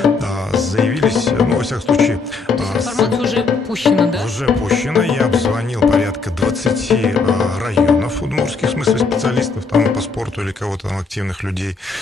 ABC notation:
X:1
M:4/4
L:1/16
Q:"Swing 16ths" 1/4=122
K:Am
V:1 name="Nylon-string guitar"
D2 z2 C2 C2 A, B, C B, C2 z D | D2 z2 C2 C2 A, B, C B, C2 z D | D2 z2 B,2 B,2 A, B, C B, C2 z D | D2 z2 C2 C2 A, B, C B, C2 z D |
D2 z2 C2 C2 A, B, C B, C2 z D | C2 z12 z2 |]